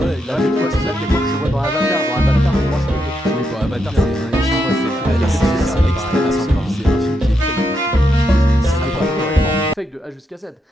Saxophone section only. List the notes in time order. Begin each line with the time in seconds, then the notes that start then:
0.55 D#4
0.74 G#4
0.92 F4
1.09 F4
1.63 D#4
2.35 A#3
2.52 G#3
2.71 F3
2.88 D#3
4.32 E4
4.87 C4
5.05 A#3
5.23 E3
5.40 E3
5.59 F3
7.39 D#4
7.75 F4
7.93 A#3
8.11 A#3
8.65 F3
9.00 D#3
9.18 D#3